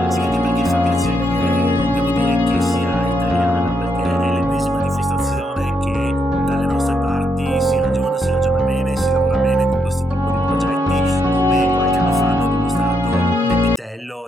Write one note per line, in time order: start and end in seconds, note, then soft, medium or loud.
0.00 0.26 F2 medium
0.00 4.76 C#3 medium
0.00 0.65 A#3 medium
0.00 4.77 A#3 medium
0.00 0.15 C4 medium
0.00 1.06 D#4 medium
0.00 0.53 F#4 medium
0.00 0.84 G#4 medium
0.00 4.76 G#4 medium
0.09 1.21 C#4 medium
0.29 0.64 A#1 medium
0.47 3.10 F4 medium
0.65 1.01 F2 medium
0.65 2.16 A#3 medium
0.84 1.41 G#4 medium
1.03 1.39 A#1 medium
1.22 1.78 C#4 medium
1.41 1.76 F2 medium
1.41 1.97 G#4 medium
1.78 2.14 A#1 medium
1.78 2.73 C#4 medium
1.98 2.53 G#4 medium
2.16 2.52 A#1 medium
2.16 3.29 A#3 medium
2.54 2.90 F2 medium
2.54 3.48 G#4 medium
2.73 3.86 C#4 medium
2.93 3.28 A#1 medium
3.10 6.47 F4 medium
3.30 3.66 F2 medium
3.30 6.70 A#3 medium
3.48 4.05 G#4 medium
3.68 4.03 A#1 medium
3.87 4.42 C#4 medium
4.05 4.41 F2 medium
4.05 4.61 G#4 medium
4.43 4.78 G#1 medium
4.43 4.80 C#4 medium
4.61 5.37 G#4 medium
4.80 5.16 F#1 medium
4.80 5.18 C#4 medium
5.00 5.94 A#4 medium
5.19 5.37 C#2 medium
5.19 5.56 C#4 medium
5.37 6.51 G#4 medium
5.56 5.92 F#1 medium
5.56 6.32 C#4 medium
5.94 6.33 C#2 medium
5.94 7.70 A#4 medium
6.32 6.67 F#1 medium
6.32 7.52 C#4 medium
6.51 6.88 G#4 medium
6.70 7.06 C#2 medium
6.70 7.70 A#3 medium
6.89 7.70 G#4 medium
7.08 7.45 F#1 medium
7.45 7.81 F1 medium
7.45 7.83 C4 medium
7.64 8.02 A4 medium
7.83 8.01 C2 medium
7.83 8.21 C4 medium
8.03 8.58 A4 medium
8.21 8.57 F1 medium
8.21 8.96 C4 medium
8.59 8.99 C2 medium
8.59 9.15 A4 medium
8.97 9.33 F1 medium
8.97 9.34 C4 medium
9.16 9.53 A4 medium
9.34 9.70 C2 medium
9.34 10.16 C4 medium
9.54 10.36 A4 medium
9.72 10.10 F1 medium
10.09 10.46 F#1 medium
10.09 12.72 D#3 medium
10.09 12.72 C#4 medium
10.09 10.48 C#4 medium
10.09 12.72 F#4 medium
10.30 12.93 A#4 medium
10.48 10.66 A#1 medium
10.48 10.86 C#4 medium
10.67 11.80 G#4 medium
10.86 11.22 F#1 medium
10.86 11.61 C#4 medium
11.24 11.62 A#1 medium
11.24 13.76 F#4 medium
11.61 11.97 F#1 medium
11.61 12.74 C#4 medium
11.80 12.18 G#4 medium
12.00 12.35 A#1 medium
12.00 13.76 A#3 medium
12.19 13.32 G#4 medium
12.37 12.75 G#1 medium
12.74 13.11 A#1 medium
12.74 13.76 C#3 medium
12.74 13.76 A#3 medium
12.74 13.13 C#4 medium
12.74 13.76 G#4 medium
12.93 13.76 A#4 medium
13.13 13.31 F2 medium
13.13 13.50 C#4 medium
13.32 13.76 G#4 medium
13.50 13.76 A#1 medium
13.50 13.76 C#4 medium